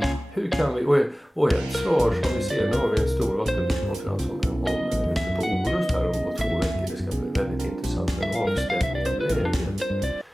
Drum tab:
CC |------|x-----|------|------|
HH |------|-xxxxx|xxxxxx|xxxxxx|
SD |o-o---|---o--|---o--|---o--|
BD |o-o---|o--o--|o--o--|o--o--|

CC |------|------|------|
HH |xxxxxx|xxxxxx|xxxxxx|
SD |---o--|---o--|---o--|
BD |o--o--|o--o--|o--o--|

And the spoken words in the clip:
Hur kan vi, och, ett svar som vi ser, nu har vi en stor vattenbrukskonferens om, om, eh, ute på Orust här om, om två veckor. Det ska bli väldigt intressant med en avstämning av läget.